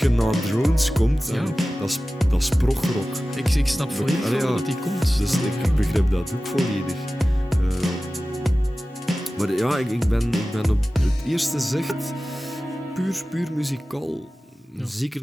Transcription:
Already playing: string section C#3 E3 B3 D#5
0.02 kick, shaker
0.21 tine electric piano D#4 E4 B4 C#5, closed hi-hat, shaker
0.34 snare, closed hi-hat, shaker
0.52 shaker
0.65 tine electric piano D#4 E4 B4 C#5, kick, shaker
0.83 closed hi-hat, shaker
0.96 string section C#4 F#4, kick, closed hi-hat, shaker
1.28 shaker
1.46 shaker
1.59 snare, closed hi-hat, shaker
1.90 shaker
2.08 closed hi-hat, shaker
2.21 kick, closed hi-hat, shaker
2.52 kick, shaker
2.71 closed hi-hat, shaker
2.83 snare, closed hi-hat, shaker
3.02 shaker
3.15 shaker
3.33 closed hi-hat, shaker
3.46 kick, closed hi-hat, shaker
3.65 shaker
3.78 shaker
3.96 closed hi-hat, shaker
4.08 snare, closed hi-hat, shaker
4.40 shaker
4.58 closed hi-hat, shaker
4.71 closed hi-hat, shaker
5.02 kick, shaker
5.21 closed hi-hat, shaker
5.23 closed hi-hat
5.29 closed hi-hat
5.33 snare, closed hi-hat, shaker
5.40 closed hi-hat
5.44 closed hi-hat
5.52 shaker
5.65 kick, shaker
5.83 closed hi-hat, shaker
5.95 kick, closed hi-hat, shaker
6.27 shaker
6.45 closed hi-hat, shaker
6.58 snare, closed hi-hat, shaker
6.89 shaker
7.08 closed hi-hat, shaker
7.20 kick, closed hi-hat, shaker
7.52 kick, shaker
7.71 closed hi-hat, shaker
7.74 closed hi-hat
7.77 closed hi-hat
7.80 snare, closed hi-hat
7.83 closed hi-hat, shaker
8.02 shaker
8.15 shaker
8.34 shaker
8.46 kick, closed hi-hat, shaker
8.64 shaker
8.78 shaker
8.95 closed hi-hat, shaker
9.02 closed hi-hat
9.08 snare, closed hi-hat, shaker
9.18 closed hi-hat
9.27 shaker
9.39 shaker
9.58 closed hi-hat, shaker
9.71 snare, closed hi-hat, shaker
9.89 shaker
10.02 kick, shaker
10.20 closed hi-hat, shaker
10.33 snare, closed hi-hat, shaker
10.52 shaker
10.65 kick, shaker
10.83 closed hi-hat, shaker
10.96 string section C#3 B3 D#4 E4, kick, crash
11.90 cross-stick

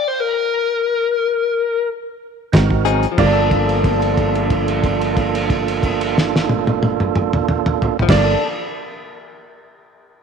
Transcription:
0.08 lead electric guitar C5
0.20 lead electric guitar A#4
2.52 analog synth bass G#1, tonewheel organ C4 D#4 F#4 A#4, kick, snare, closed hi-hat
2.70 kick
2.85 clean electric guitar F#3 C4 D#4 G#4, closed hi-hat
3.03 closed hi-hat
3.12 clean electric guitar F3
3.18 analog synth bass G1, tonewheel organ A#3 D4 F4 A4, clean electric guitar A#3, upright piano D5, kick, crash
3.27 clean electric guitar D4
3.33 clean electric guitar A4
3.51 kick, crash
3.69 crash
3.84 kick, crash
4.02 crash
4.17 kick, crash
4.35 crash
4.50 kick, crash
4.68 crash
4.83 kick, crash
5.01 crash
5.17 kick, crash
5.35 crash
5.50 kick, crash
5.68 crash
5.83 kick, crash
6.01 crash
6.18 snare
6.36 snare
6.49 high tom
6.67 high tom
6.83 high tom
7.00 mid tom
7.16 mid tom
7.33 mid tom
7.48 mid tom
7.66 mid tom
7.82 floor tom
7.99 clean electric guitar F3, floor tom
8.08 analog synth bass G1, tonewheel organ A#3 D4 F4 A4, clean electric guitar A#3, upright piano D5, kick, snare, crash
8.18 clean electric guitar D4
8.24 clean electric guitar A4

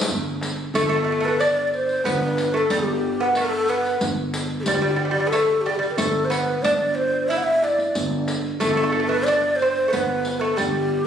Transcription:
0.01 riq
0.08 upright bass G1, riq, tombak dum
0.41 riq, tombak tek
0.74 upright bass G1, lute A3, ney A4, riq, tombak dum
0.83 lute A3
0.89 lute A3
0.97 lute A3
1.04 lute A3
1.12 lute A3
1.20 lute A3
1.25 lute A3, ney B4
1.39 lute D4, ney D5, riq, tombak tek
1.67 ney D5
1.73 ney C5, riq
1.89 riq
2.04 upright bass G1, lute B3, ney B4, riq, tombak dum
2.37 riq, tombak tek
2.54 lute A3, ney A4
2.70 upright bass G1, lute G3, ney G4, riq, tombak dum
3.20 lute B3, ney B4
3.35 lute A3, ney A4, riq, tombak tek
3.68 lute B3, ney B4, riq
3.86 riq
4.01 upright bass G1, riq, tombak dum
4.34 riq, tombak tek
4.60 ney G4 A4
4.66 upright bass G1, lute G3, riq, tombak dum
4.74 lute G3
4.82 lute G3
4.90 lute G3
4.96 lute G3
5.05 lute G3
5.11 lute G3, ney G4
5.20 lute G3
5.27 lute B3, ney A4
5.32 lute A3, riq, tombak tek
5.61 ney G4
5.66 lute G3, riq
5.70 ney A4
5.75 lute G3, ney G4
5.83 riq
5.91 ney B4
5.96 upright bass G1, lute A3, ney A4, riq, tombak dum
6.25 ney C5
6.30 lute B3, ney B4, riq, tombak tek
6.63 upright bass G1, lute D4, ney D5, riq, tombak dum
6.95 ney C5
7.28 lute E4, ney E5, riq, tombak tek
7.37 ney F#5
7.43 ney E5, tombak ka
7.63 ney D5, riq, tombak tek
7.78 riq, tombak ka
7.95 upright bass G1, riq, tombak dum
8.28 riq, tombak tek
8.60 upright bass G1, lute A3, ney A4, riq, tombak dum
8.70 lute A3
8.77 lute A3
8.83 lute A3
8.92 lute A3
9.00 lute A3
9.08 lute A3, ney B4
9.14 lute A3
9.25 lute D4, ney D5, riq, tombak tek
9.56 ney C5, riq
9.62 lute C4
9.75 riq
9.88 lute A3, ney B4
9.92 upright bass G1, lute B3, riq, tombak dum
10.25 riq, tombak tek
10.40 lute A3, ney A4
10.57 upright bass G1, lute G3, ney G4, riq, tombak dum

